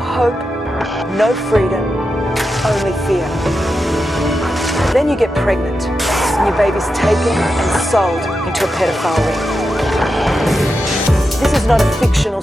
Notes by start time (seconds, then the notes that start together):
Already playing: E2 B3 D4 E4 G#4 B4 D5 E5 F#5 G#5 D6
0.32 E5
1.55 A1 A3 E4 G4 A4 D5 G5
1.66 G4
2.31 A4
3.46 D2 A3 D4 F#4 C#5 C#6 F#6
3.91 F#5
5.36 B1 B3 F#4 A4 B4 D5 A5 D6
5.74 B4
7.03 E2 B3 E4 G#4 D5 E5 G#5 D6
7.16 G#4
7.99 E5
9.17 A1 A3 E4 G4 A4 D5 G5
9.41 G4
9.82 A4
10.12 reverse cymbal
11.07 D2 C#4 F#4 A4 D5 C#6 F#6, kick, closed hi-hat, crash, sub drop, shaker
11.21 closed hi-hat, shaker
11.31 closed hi-hat, open hi-hat, shaker
11.45 D1 C#4 F#4 A4 D5, closed hi-hat, shaker
11.55 kick, snare, clap, closed hi-hat, shaker
11.68 D2, closed hi-hat
11.79 A1 C#4 F#4 A4 D5, closed hi-hat, open hi-hat, shaker
11.92 snare, closed hi-hat, shaker
12.03 kick, closed hi-hat, shaker
12.16 D2, closed hi-hat, shaker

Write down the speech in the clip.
hope, no freedom, only fear. Then you get pregnant, and your baby's taken and sold into a pedophile ring. This is not a fictional